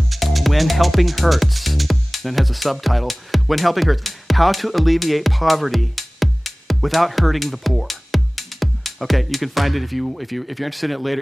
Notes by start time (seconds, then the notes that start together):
0.12 shaker
0.22 D2, open hi-hat, low woodblock
0.36 shaker
0.46 kick
0.60 low conga, shaker
0.70 D2, open hi-hat, low woodblock
0.84 shaker
0.94 kick
1.08 shaker
1.18 D2, open hi-hat
1.32 shaker
1.42 kick, open hi-hat
1.56 shaker
1.66 D2, open hi-hat
1.80 shaker
1.90 kick
2.14 open hi-hat
2.38 kick
2.62 open hi-hat
2.86 kick
3.10 open hi-hat
3.34 kick
3.58 open hi-hat
3.82 kick
4.06 open hi-hat
4.30 kick
4.54 open hi-hat
4.78 kick
5.02 open hi-hat
5.26 kick
5.50 open hi-hat
5.74 kick
5.98 open hi-hat
6.22 kick
6.46 open hi-hat
6.70 kick
6.94 open hi-hat
7.18 kick
7.42 open hi-hat
7.66 kick
7.90 open hi-hat
8.14 kick
8.38 open hi-hat
8.52 open hi-hat
8.62 kick
8.86 open hi-hat
9.10 kick, open hi-hat
9.34 open hi-hat
9.58 kick, clap, floor tom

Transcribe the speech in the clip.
When Helping Hurts. Then has a subtitle When Helping Hurts How to Alleviate Poverty Without Hurting the Poor. Okay, you can find it if, you, if, you, if you're interested in it later.